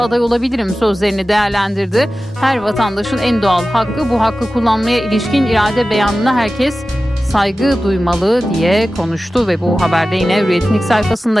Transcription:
Already playing: upright bass E2, bass clarinet D#3, grand piano E3 A#3 D#4 G#4 C#5, tenor saxophone F#4
0.27 upright bass C#2, open hi-hat
0.68 grand piano E3 A#3 D#4 G#4 C#5, closed hi-hat
1.10 closed hi-hat
1.37 upright bass C2
1.51 upright bass G#2, open hi-hat
1.93 grand piano E3 A#3 D#4 G#4 C#5, closed hi-hat
2.21 open hi-hat
2.33 bass clarinet G#2, tenor saxophone B3, open hi-hat
2.62 muted upright bass stroke
2.72 upright bass C#2, bass clarinet B2, tenor saxophone D#4, open hi-hat
3.00 bass clarinet G#2
3.05 tenor saxophone C#4
3.17 closed hi-hat
3.41 bass clarinet B2, tenor saxophone D#4, open hi-hat
3.55 upright bass B1, bass clarinet B2, tenor saxophone D#4, closed hi-hat
3.84 bass clarinet G#2, grand piano E3 A#3 G#4, tenor saxophone C#4
3.88 grand piano D#4 C#5
4.00 upright bass C#2, open hi-hat
4.42 closed hi-hat
4.81 bass clarinet B2, tenor saxophone D#4, closed hi-hat
5.10 grand piano E3 G#3 B3 F#4 D5, open hi-hat
5.23 upright bass F#2, bass clarinet C#3, tenor saxophone F#4, ride
5.52 kick
5.60 bass clarinet B2 C#3, tenor saxophone D4
5.65 upright bass E2, tenor saxophone E4, hi-hat pedal, ride
5.92 grand piano F#3 B3 C#4 E4 G#4, muted upright bass stroke, ride
6.05 upright bass D2, bass clarinet B2, hi-hat pedal, ride
6.09 tenor saxophone D4
6.34 bass clarinet G#2, tenor saxophone C#4
6.46 upright bass C#2, ride
6.88 upright bass B1, hi-hat pedal, ride
7.16 ride
7.29 upright bass E2, ride
7.58 grand piano F#3 B3 C#4 E4 G#4, ride
7.70 upright bass C#2, ride
8.12 upright bass D2, hi-hat pedal, ride
8.41 grand piano E3 G#3 B3 D4 G4, ride
8.53 upright bass E2, hi-hat pedal, ride
8.81 ride
8.95 upright bass F#2, ride
9.37 upright bass G2, ride
9.66 grand piano E3 G#3 B3 D4 G4
9.77 upright bass G#2, bass clarinet C#3, tenor saxophone F#4, hi-hat pedal, ride
10.19 upright bass A2, bass clarinet E3, grand piano E3 A3 D4 G4 B4, ride
10.23 tenor saxophone A4
10.61 upright bass G2, grand piano D3 G3 C#4 F#4 A4, bass clarinet E3, hi-hat pedal, ride
10.65 tenor saxophone G4
10.89 snare
11.02 upright bass F#2, bass clarinet D3, tenor saxophone F#4, hi-hat pedal, ride

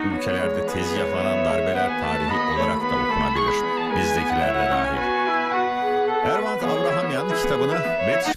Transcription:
Already playing: viola D#4, violin F#4
0.14 cello E2, viola B3, violin C#5
0.42 viola G#3
0.68 viola B3, violin G#4 B4
0.96 viola G#3, violin C#5
1.22 viola B3, violin E5
1.50 viola G#3
1.75 cello D#2, viola B3, violin B4 F#5
1.90 violin G#5
2.02 viola A3, violin A5
2.28 viola B3, violin D#5 B5
2.55 viola A3, violin C#5
2.82 viola B3, violin B4 B5
3.09 viola A3, violin A4
3.36 cello E2, viola G#3, violin G#4 C#6
3.47 violin B5
3.63 viola B3
3.77 violin A5
3.89 viola G#3, violin B4 G#5
4.17 viola B3
4.29 violin F#5
4.42 cello A2, viola E4, violin C#5 E5
4.55 violin F#5
4.72 viola C#4
4.84 violin G#5
4.96 cello B2, viola F#4, violin B4 G#5
5.27 viola E4
5.51 viola F#4, violin F#5
5.81 viola G#4
6.07 viola A4
6.36 viola B4
6.61 cello E2, viola B3, violin G#4 C#5
6.76 cello E2, viola G#4
6.89 cello E2, viola E4, violin E4
7.02 cello E2, viola B3
7.17 violin G#4 B4
7.30 cello E2, viola E4
7.43 cello E2, viola B3
7.57 cello E2, viola G#4
7.71 cello E2, viola E4, violin B4 E5
7.84 cello E2, viola B3
8.00 violin C#5
8.11 cello E2, viola E4
8.25 cello D#2, viola D#4, violin D#5 F#5

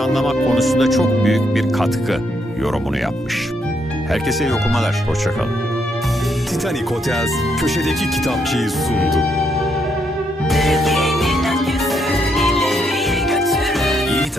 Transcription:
Already playing: grand piano G2 G3 D#4 G4, violin C5
0.07 grand piano C2, cello D#4
0.25 grand piano G4
0.36 grand piano C4, cello D4
0.53 grand piano G2
0.65 cello C4, grand piano C4
0.81 grand piano G4
0.95 grand piano G#2, cello A#3
1.09 grand piano F4
1.24 cello G#3, grand piano C4
1.38 grand piano G#3
1.52 cello G3, grand piano C4
1.69 grand piano F4
1.84 grand piano A#2, cello F3, violin A#4
1.99 grand piano F4
2.14 grand piano D4
2.29 grand piano F3
2.43 grand piano D4
2.59 grand piano F4
2.73 grand piano A#2, violin A#4
2.89 grand piano D4
3.04 grand piano F3, violin C5
3.19 grand piano D4
3.34 grand piano F3, violin D5
3.49 grand piano F4
3.62 grand piano D#2, cello A#4, violin G5
3.90 grand piano D#4, violin G#5
4.19 grand piano G4 A#4, violin G5
4.48 grand piano G#2, cello G#4, violin F5
4.78 grand piano D#4
4.93 violin D#5
5.05 grand piano G#4, violin C5
5.35 grand piano A#2, cello G4, violin D5
5.62 grand piano A#3, cello F4
5.92 grand piano F4, cello G#4
6.20 cello G4, grand piano G#4
6.49 cello F4, grand piano A#4
6.77 grand piano F4, cello G#4
7.04 grand piano D#2, cello G4, violin A#5
7.32 grand piano A#3, violin C6
7.61 grand piano D#4 G4, violin A#5
7.89 grand piano F2, cello G#4, violin G#5
8.18 grand piano D4
8.31 violin G5
8.45 grand piano D4 G#4, violin F5
8.74 grand piano D#2, cello A#4, violin G5
9.00 grand piano D#4, cello G4
9.29 cello G4, grand piano G4
9.57 grand piano A#4
9.84 grand piano D#5
10.12 grand piano G4
10.39 grand piano D#2, cello A#4, violin G5
10.67 grand piano D#4
10.95 grand piano G4 C5, violin D6
11.22 grand piano F2, cello G#4, violin C#6
11.51 grand piano C#4, violin C6
11.79 grand piano G#4 C#5, violin A#5
12.07 grand piano G2, violin B5
12.35 grand piano F4, violin C6
12.63 grand piano G#4, violin B5
12.91 cello G4, grand piano B4, violin G5
13.21 cello F4, grand piano F5
13.51 grand piano G#4, cello G#4
13.79 grand piano C2, cello G4, violin D#5
14.08 grand piano D#4, violin F5

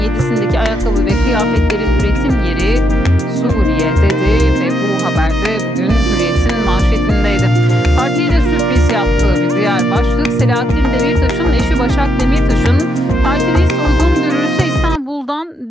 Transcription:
Already playing: synth drone A#2 A#3 F4 D5, muted trumpet D4
0.19 darbuka dum, shaker
0.36 handpan F4, shaker
0.50 kick, shaker
0.66 finger snap, darbuka ka
0.80 sub bass F1, shaker
0.96 handpan D4, shaker
1.08 sub bass C2, tine electric piano C3 F3 A#3, synth drone C3, handpan A#3, muted trumpet A#4, kick, crash, shaker
1.12 tine electric piano D#4
1.26 handpan D#4
1.40 handpan A#4, closed hi-hat, shaker
1.54 sub bass D#2, synth drone D#4, handpan D#4, kick, shaker
1.70 handpan G4, muted trumpet A#4, synth drone C5, finger snap, shaker
1.86 sub bass A#1
1.98 sub bass C2, tine electric piano C3 F3 A#3, kick, closed hi-hat, shaker
2.02 tine electric piano D#4
2.16 handpan C4, shaker
2.29 muted trumpet G4, kick, shaker
2.59 sub bass G1, closed hi-hat, shaker
2.76 handpan D#4, shaker
2.88 tine electric piano C3 F3 A#3 D#4, muted trumpet G4, shaker
3.05 sub bass F2, finger snap
3.19 closed hi-hat, shaker
3.35 handpan C4, shaker
3.42 muted trumpet D#5
3.48 sub bass C2, tine electric piano C3 F3 A#3 D#4, handpan A#3, muted trumpet C5, kick, shaker
3.65 handpan D#4
3.79 handpan A#4, closed hi-hat, shaker
3.95 sub bass D#2, handpan D#4, shaker
4.09 handpan G4, muted trumpet C5, finger snap, shaker
4.25 sub bass A#1
4.37 sub bass C2, tine electric piano C3 F3 A#3 D#4, closed hi-hat, shaker
4.56 handpan C4, shaker
4.69 muted trumpet D#5, shaker
4.99 closed hi-hat, shaker
5.15 handpan D#4, kick, shaker
5.30 muted trumpet D#5, shaker
5.45 finger snap
5.59 closed hi-hat, shaker
5.75 handpan C4, shaker
5.87 sub bass A#1, synth drone A#2, tine electric piano C3 F3 A#3 D4, handpan A#3, muted trumpet D5, kick, shaker
6.06 handpan F4
6.20 handpan D5, closed hi-hat, shaker
6.35 sub bass D2, handpan F4, kick, shaker
6.49 handpan A#4, muted trumpet D5, finger snap, shaker
6.65 sub bass G1
6.77 sub bass A#1, tine electric piano C3 F3 A#3 D4, kick, closed hi-hat, shaker
6.96 handpan D4, shaker
7.09 muted trumpet F5, kick, shaker
7.35 sub bass A#2, synth drone F4, closed hi-hat
7.39 shaker
7.54 handpan F4, synth drone D5, shaker
7.68 tine electric piano C3 F3 A#3 D4, muted trumpet F5, shaker
7.85 sub bass D2, finger snap
7.99 closed hi-hat, shaker
8.15 handpan D4, shaker
8.27 sub bass A#1, tine electric piano C3 F3 A#3 D4, handpan A#3, muted trumpet A#4, kick, shaker
8.37 muted trumpet C5
8.46 handpan F4, muted trumpet A#4
8.59 handpan D5, closed hi-hat, shaker
8.75 sub bass D2, handpan F4, shaker
8.89 handpan A#4, muted trumpet A#4, finger snap, shaker
9.05 sub bass G1
9.17 sub bass A#1, tine electric piano C3 F3 A#3, closed hi-hat, shaker
9.21 tine electric piano D4
9.35 handpan D4, shaker
9.50 muted trumpet D5, shaker
9.79 handpan A#3, closed hi-hat, shaker
9.95 handpan A#4, kick, shaker
10.10 shaker
10.25 handpan A#3, finger snap
10.39 sub bass A#2, closed hi-hat, shaker
10.55 handpan A#4, shaker
10.67 sub bass C2, tine electric piano C3 F3 A#3 D#4, synth drone C3, handpan A#3, synth texture F4 F5, muted trumpet A#4, kick, shaker
10.85 handpan D#4, darbuka tek
10.99 handpan A#4, closed hi-hat, shaker
11.15 sub bass D#2, handpan D#4, kick, darbuka ka, shaker
11.29 handpan G4, muted trumpet A#4, finger snap, shaker
11.45 sub bass A#1, darbuka ka, darbuka tek
11.57 sub bass C2, tine electric piano C3 F3 A#3, kick, closed hi-hat, darbuka tek, shaker
11.61 tine electric piano D#4
11.72 handpan C4, synth drone D#4, shaker
11.89 muted trumpet G4, kick, shaker
12.08 synth drone C5
12.19 sub bass G1, closed hi-hat, darbuka ka, shaker
12.36 handpan D#4, shaker
12.48 tine electric piano C3 F3 A#3 D#4, muted trumpet G4, shaker
12.64 sub bass F2, finger snap, darbuka dum
12.79 closed hi-hat, darbuka ka, shaker
12.96 handpan C4, shaker
13.08 sub bass C2, tine electric piano C3 F3 A#3 D#4, handpan A#3, muted trumpet C5, kick, shaker
13.25 handpan D#4, darbuka tek
13.40 handpan A#4, closed hi-hat, shaker
13.55 sub bass D#2, handpan D#4, darbuka ka, darbuka tek, shaker
13.70 handpan G4, muted trumpet C5, finger snap, shaker
13.85 sub bass A#1, darbuka ka, darbuka tek
13.98 sub bass C2, tine electric piano C3 F3 A#3, closed hi-hat, darbuka tek, shaker
14.02 tine electric piano D#4
14.16 handpan C4, shaker
14.30 muted trumpet D#5, shaker
14.59 closed hi-hat, darbuka dum, shaker
14.75 handpan D#4, kick, shaker
14.90 muted trumpet D#5, shaker

